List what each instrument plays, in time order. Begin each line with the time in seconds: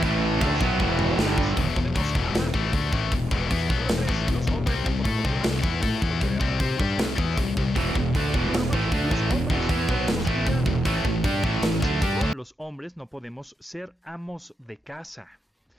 Already playing: pipe organ E4 B4
0.03 fingered electric bass A1, distorted electric guitar A2 E3 A3, pipe organ A3 A5, kick, china
0.41 fingered electric bass D2, distorted electric guitar D3 A3 D4, pipe organ F#5 G5, kick, china
0.61 fingered electric bass B1, distorted electric guitar B2 F#3 B3, kick
0.80 fingered electric bass E1, distorted electric guitar E2 B2 E3, kick
0.99 mid tom
1.18 fingered electric bass G1, distorted electric guitar G2 D3 G3, pipe organ G3 D4 A4, snare
1.38 kick
1.57 fingered electric bass E1, distorted electric guitar E2 B2 E3, kick, open hi-hat
1.76 fingered electric bass E1, distorted electric guitar E2 B2, kick
1.96 fingered electric bass D2, distorted electric guitar D3 A3 D4, kick, open hi-hat
2.15 fingered electric bass E1, distorted electric guitar E2 B2 E3, kick
2.35 fingered electric bass E1, distorted electric guitar E2 B2, snare, open hi-hat
2.54 fingered electric bass A1, distorted electric guitar A2 E3 A3, kick
2.73 fingered electric bass D2, distorted electric guitar D3 A3 D4, kick, open hi-hat
2.92 fingered electric bass A1, distorted electric guitar A2 E3 A3, kick
3.12 fingered electric bass E1, distorted electric guitar E2 B2, kick, open hi-hat
3.31 fingered electric bass E1, distorted electric guitar E2 B2 E3, kick
3.50 fingered electric bass E2, distorted electric guitar E3 B3 E4, kick, open hi-hat
3.69 fingered electric bass B1, distorted electric guitar B2 F#3 B3, kick
3.89 fingered electric bass E1, distorted electric guitar E2 B2, snare, open hi-hat
4.07 fingered electric bass A1, distorted electric guitar A2 E3 A3, kick
4.28 fingered electric bass E1, distorted electric guitar E2 B2, kick, open hi-hat
4.47 fingered electric bass E1, distorted electric guitar E2 B2, kick
4.66 fingered electric bass C2, distorted electric guitar C3 G3 C4, kick, open hi-hat
4.86 fingered electric bass C2, distorted electric guitar C3 G3, kick
5.04 fingered electric bass A2, distorted electric guitar A3 E4 A4, kick, open hi-hat
5.24 fingered electric bass C2, distorted electric guitar C3 G3 C4, kick
5.44 fingered electric bass C2, distorted electric guitar C3 G3, snare, open hi-hat
5.62 fingered electric bass E2, distorted electric guitar E3 B3 E4, kick
5.81 fingered electric bass A2, distorted electric guitar A3 E4 A4, kick, open hi-hat
6.01 fingered electric bass E2, distorted electric guitar E3 B3 E4, kick
6.21 fingered electric bass C2, distorted electric guitar C3 G3, kick, open hi-hat
6.40 fingered electric bass C2, distorted electric guitar C3 G3 C4, kick
6.60 fingered electric bass C3, distorted electric guitar C4 G4 C5, kick, open hi-hat
6.79 fingered electric bass G2, distorted electric guitar G3 D4 G4, kick
6.98 fingered electric bass C2, distorted electric guitar C3 G3, snare, open hi-hat
7.18 fingered electric bass E2, distorted electric guitar E3 B3 E4, kick
7.37 fingered electric bass C2, distorted electric guitar C3 G3, kick, open hi-hat
7.57 fingered electric bass C2, distorted electric guitar C3 G3, kick
7.76 fingered electric bass E1, distorted electric guitar E2 B2 E3, kick, open hi-hat
7.95 fingered electric bass E1, distorted electric guitar E2 B2, kick
8.15 fingered electric bass D2, distorted electric guitar D3 A3 D4, kick, open hi-hat
8.34 fingered electric bass E1, distorted electric guitar E2 B2 E3, kick
8.53 fingered electric bass E1, distorted electric guitar E2 B2, snare, open hi-hat
8.73 fingered electric bass A1, distorted electric guitar A2 E3 A3, kick
8.91 fingered electric bass D2, distorted electric guitar D3 A3 D4, kick, open hi-hat
9.11 fingered electric bass A1, distorted electric guitar A2 E3 A3, kick
9.30 fingered electric bass E1, distorted electric guitar E2 B2, kick, open hi-hat
9.50 fingered electric bass E1, distorted electric guitar E2 B2 E3, kick
9.69 fingered electric bass E2, distorted electric guitar E3 B3 E4, kick, open hi-hat
9.89 fingered electric bass B1, distorted electric guitar B2 F#3 B3, kick
10.08 fingered electric bass E1, distorted electric guitar E2 B2, snare, open hi-hat
10.27 fingered electric bass A1, distorted electric guitar A2 E3 A3, kick
10.47 fingered electric bass E1, distorted electric guitar E2 B2, kick, open hi-hat
10.66 fingered electric bass E1, distorted electric guitar E2 B2, kick
10.85 fingered electric bass A1, distorted electric guitar A2 E3 A3, kick, open hi-hat
11.05 fingered electric bass A1, distorted electric guitar A2 E3, kick
11.24 fingered electric bass G2, distorted electric guitar G3 D4 G4, kick, open hi-hat
11.43 fingered electric bass A1, distorted electric guitar A2 E3 A3, kick
11.62 fingered electric bass A1, distorted electric guitar A2 E3, snare, open hi-hat
11.82 fingered electric bass D2, distorted electric guitar D3 A3 D4, kick
12.01 fingered electric bass G2, distorted electric guitar G3 D4 G4, kick, open hi-hat
12.21 fingered electric bass D2, distorted electric guitar D3 A3 D4, kick